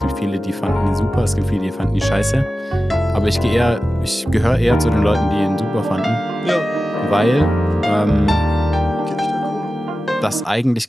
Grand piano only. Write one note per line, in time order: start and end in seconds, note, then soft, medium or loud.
2.01 2.93 C#5 medium
2.90 4.21 E5 loud
5.15 6.00 G5 medium
5.98 6.04 E5 medium
6.04 6.50 F5 medium
6.49 7.87 D#5 medium
7.83 7.93 F5 medium
8.28 8.74 A5 loud
8.73 9.17 G5 medium
9.19 10.10 G5 loud
10.08 10.18 C5 medium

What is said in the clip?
gibt viele, die fanden ihn super, es gibt viele, die fanden ihn scheiße. Aber ich gehe eher, ich gehöre eher zu den Leuten, die ihn super fanden, Ja, weil ähm, gehe ich d'accord. das eigentlich